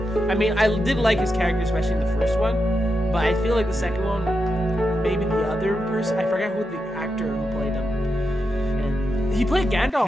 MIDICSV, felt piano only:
0, 0, Header, 1, 2, 480
1, 0, Start_track
1, 0, Key_signature, 3, "major"
1, 0, Tempo, 1016949
1, 1051, Time_signature, 4, 2, 24, 8
1, 4672, End_track
2, 0, Start_track
2, 0, Title_t, "Felt piano"
2, 0, Program_c, 0, 0
2, 0, Note_on_c, 0, 69, 73
2, 74, Note_on_c, 0, 68, 76
2, 99, Note_off_c, 0, 69, 0
2, 558, Note_on_c, 0, 66, 77
2, 577, Note_off_c, 0, 68, 0
2, 905, Note_off_c, 0, 66, 0
2, 1043, Note_on_c, 0, 73, 86
2, 1519, Note_on_c, 0, 69, 77
2, 1542, Note_off_c, 0, 73, 0
2, 2012, Note_on_c, 0, 66, 77
2, 2020, Note_off_c, 0, 69, 0
2, 2255, Note_on_c, 0, 69, 70
2, 2259, Note_off_c, 0, 66, 0
2, 2377, Note_off_c, 0, 69, 0
2, 2385, Note_on_c, 0, 68, 69
2, 2501, Note_off_c, 0, 68, 0
2, 2503, Note_on_c, 0, 69, 80
2, 2863, Note_on_c, 0, 73, 64
2, 2867, Note_off_c, 0, 69, 0
2, 2969, Note_off_c, 0, 73, 0
2, 4672, End_track
0, 0, End_of_file